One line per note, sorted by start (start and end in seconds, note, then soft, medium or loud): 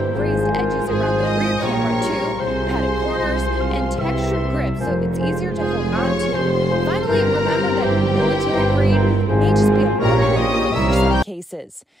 0.00 0.17 G2 medium
0.00 0.11 E3 medium
0.00 0.14 A#3 medium
0.00 0.18 A#3 medium
0.00 0.14 E4 medium
0.00 0.18 E4 medium
0.00 0.14 G4 medium
0.00 0.14 C5 medium
0.00 0.87 C5 medium
0.00 0.17 E5 medium
0.00 0.15 G5 medium
0.14 0.79 G#1 medium
0.14 0.79 G#2 medium
0.14 1.65 G#2 medium
0.14 0.83 F3 medium
0.14 0.51 G#4 medium
0.14 0.84 C5 medium
0.14 0.84 G#5 medium
0.51 1.23 G#3 medium
0.51 1.65 G#3 medium
0.51 1.23 F4 medium
0.51 0.88 A#4 medium
0.87 1.53 G#1 medium
0.87 1.53 G#2 medium
0.87 1.60 F3 medium
0.87 1.25 G#4 medium
0.87 1.22 G#4 medium
0.87 1.63 C5 medium
0.87 1.62 C5 medium
0.87 1.65 C5 medium
0.87 1.60 G#5 medium
0.87 1.22 G#5 medium
1.24 1.61 G#3 medium
1.24 1.61 F4 medium
1.24 1.62 D#5 medium
1.24 3.60 F5 medium
1.24 1.62 D#6 medium
1.60 2.31 A#1 medium
1.60 2.24 A#1 medium
1.60 2.43 A#2 medium
1.60 2.31 A#2 medium
1.60 2.38 F3 medium
1.60 1.99 G3 medium
1.60 2.00 F4 medium
1.60 1.99 F4 medium
1.60 2.41 A#4 medium
1.60 2.39 C#5 medium
1.60 2.40 C#5 medium
1.60 2.40 G5 medium
1.60 2.40 C#6 medium
2.00 2.39 G3 soft
2.00 4.03 F4 soft
2.00 2.39 F4 soft
2.00 2.40 G4 medium
2.00 2.43 A#4 soft
2.39 3.11 C2 medium
2.39 3.99 C3 medium
2.39 3.10 C3 medium
2.39 4.02 F3 medium
2.39 4.36 G#4 medium
2.39 4.36 C5 medium
2.39 3.03 C5 medium
2.39 3.97 G#5 medium
2.39 4.01 C6 medium
2.80 3.58 G#3 medium
2.80 5.19 C4 soft
2.80 3.59 F4 medium
3.20 3.91 C2 medium
3.20 3.91 C3 medium
3.20 4.03 G#4 soft
3.20 3.62 C5 medium
3.60 3.99 G#3 soft
3.60 3.99 F4 soft
3.60 4.01 F5 medium
3.60 4.04 F5 soft
4.00 4.71 C2 medium
4.00 4.71 C3 medium
4.00 4.84 C3 soft
4.00 4.46 E3 soft
4.00 4.39 G3 soft
4.00 4.39 E4 soft
4.00 4.80 E5 medium
4.00 4.47 G5 medium
4.00 4.11 C#6 medium
4.12 4.21 C6 medium
4.21 4.31 A#5 medium
4.31 4.41 C6 medium
4.40 4.80 G3 soft
4.40 4.80 E4 soft
4.40 4.84 E4 soft
4.40 4.84 G4 soft
4.80 5.50 F1 medium
4.80 5.50 F2 medium
4.80 7.11 F2 medium
4.80 4.96 F3 medium
4.80 5.17 A#4 medium
4.80 4.96 C5 medium
4.80 4.90 G#5 medium
5.19 5.37 F3 soft
5.19 5.95 G#3 medium
5.19 7.45 C4 soft
5.19 5.95 F4 medium
5.19 6.33 G#4 medium
5.19 5.38 C5 medium
5.19 5.29 G#5 medium
5.58 6.25 F1 medium
5.58 6.25 F2 medium
5.58 5.75 F3 medium
5.58 5.93 G#4 medium
5.58 6.32 G#4 medium
5.58 5.75 C5 medium
5.58 5.66 G#5 medium
5.58 5.94 G#5 medium
5.95 6.12 F3 medium
5.95 6.69 G#3 medium
5.95 6.69 F4 medium
5.95 6.11 C5 medium
5.95 6.33 C#5 medium
5.95 6.36 C#5 medium
5.95 7.11 F5 medium
5.95 6.04 G#5 medium
5.95 6.33 C#6 medium
6.32 6.99 F1 medium
6.32 7.00 F2 medium
6.32 6.50 F3 medium
6.32 6.70 G4 medium
6.32 7.11 G#4 medium
6.32 7.08 C5 medium
6.32 6.50 C5 medium
6.32 7.09 C5 medium
6.32 6.40 G#5 medium
6.32 7.08 C6 medium
6.69 6.87 F3 medium
6.69 7.07 G#3 medium
6.69 7.07 F4 medium
6.69 7.11 F4 medium
6.69 7.08 G#4 medium
6.69 6.87 C5 medium
6.69 6.78 G#5 medium
7.07 7.74 G1 medium
7.07 9.32 G2 medium
7.07 7.74 G2 medium
7.07 7.25 E3 medium
7.07 7.44 C4 medium
7.07 7.45 E4 medium
7.07 7.84 A#4 medium
7.07 7.44 A#4 medium
7.07 7.81 A#4 medium
7.07 7.24 C5 medium
7.07 7.80 A#5 loud
7.07 7.16 A#5 medium
7.44 7.62 E3 medium
7.44 8.17 C4 medium
7.44 10.05 C4 medium
7.44 8.16 E4 medium
7.44 7.82 G4 medium
7.44 7.61 C5 medium
7.44 7.53 A#5 medium
7.81 8.46 G1 medium
7.81 8.46 G2 medium
7.81 7.98 E3 medium
7.81 9.29 G4 medium
7.81 9.29 G4 loud
7.81 8.54 A#4 medium
7.81 8.18 C5 medium
7.81 7.98 C5 medium
7.81 9.29 G5 loud
7.81 7.89 A#5 medium
8.18 8.34 E3 medium
8.18 8.90 C4 medium
8.18 8.90 E4 medium
8.18 8.55 A#4 medium
8.18 8.34 C5 medium
8.18 9.32 E5 medium
8.18 8.26 A#5 medium
8.53 9.21 G1 medium
8.53 9.21 G2 medium
8.53 8.70 E3 medium
8.53 9.32 A#4 medium
8.53 8.92 C5 medium
8.53 8.70 C5 medium
8.53 8.62 A#5 medium
8.92 9.08 E3 medium
8.92 9.28 C4 medium
8.92 9.28 E4 medium
8.92 9.32 E4 medium
8.92 9.29 A#4 medium
8.92 9.08 C5 medium
8.92 9.00 A#5 medium
9.28 9.84 G#1 loud
9.28 9.93 G#1 medium
9.28 9.93 G#2 loud
9.28 10.04 G#2 medium
9.28 9.98 F3 medium
9.28 10.00 G#4 medium
9.28 10.01 C5 medium
9.28 9.97 G#5 medium
9.65 10.01 C4 medium
9.65 10.00 F4 medium
9.65 10.37 F4 medium
9.65 10.05 G#4 medium
9.99 10.66 A#1 medium
9.99 10.66 A#2 medium
9.99 10.78 A#2 medium
9.99 10.76 F3 medium
9.99 10.37 C#4 medium
9.99 10.72 G4 medium
9.99 10.37 G4 medium
9.99 10.17 A#4 medium
9.99 10.18 A#4 medium
9.99 10.74 C#5 medium
9.99 10.75 G5 medium
9.99 10.18 A#5 loud
10.18 10.38 C#5 medium
10.18 10.38 C#6 medium
10.36 10.74 C#4 medium
10.36 10.78 F4 medium
10.36 10.74 G4 medium
10.36 11.12 G4 medium
10.36 10.74 D#5 medium
10.36 10.75 D#5 medium
10.36 10.75 D#6 loud
10.72 11.22 C2 medium
10.72 11.22 C3 medium
10.72 11.22 G3 medium
10.72 11.11 C#4 medium
10.72 11.22 G4 medium
10.72 11.12 A#4 medium
10.72 11.22 C#5 medium
10.72 10.92 E5 medium
10.72 10.93 E5 medium
10.72 11.22 A#5 medium
10.72 10.94 E6 medium
10.90 11.10 F5 medium
10.90 11.11 F5 medium
10.90 11.12 F6 medium
11.10 11.22 C#4 medium
11.10 11.22 C#4 soft
11.10 11.22 G4 medium
11.10 11.22 A#4 medium
11.10 11.22 G5 medium
11.10 11.22 G6 medium